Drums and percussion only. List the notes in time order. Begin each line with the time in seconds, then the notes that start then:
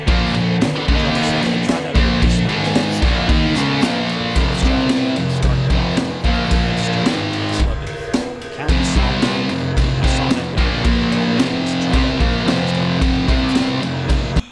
0.08 kick, crash
0.34 crash
0.61 snare, crash
0.88 kick, crash
1.15 crash
1.43 snare, crash
1.68 snare, crash
1.95 kick, crash
2.22 kick, crash
2.49 crash
2.63 snare
2.75 snare, crash
3.02 kick, crash
3.29 kick, crash
3.57 snare, crash
3.82 snare, crash
4.09 crash
4.36 kick, ride
4.62 kick, ride
4.89 snare, ride
5.16 ride
5.42 kick, ride
5.70 kick, ride
5.97 snare, ride
6.24 kick, ride
6.51 kick, ride
6.78 ride
7.06 snare, ride
7.33 ride
7.60 kick, ride
7.87 ride
8.13 snare, ride
8.41 ride
8.69 kick, ride
8.96 kick, ride
9.22 snare, ride
9.49 ride
9.77 kick, ride
10.04 kick, ride
10.30 snare, ride
10.58 kick, ride
10.84 kick, ride
11.12 ride
11.39 snare, ride
11.67 ride
11.93 kick, ride
12.20 kick, ride
12.48 snare, ride
12.74 ride
13.01 kick, ride
13.28 kick, ride
13.55 snare, ride
13.83 ride
14.09 kick, ride
14.36 kick, ride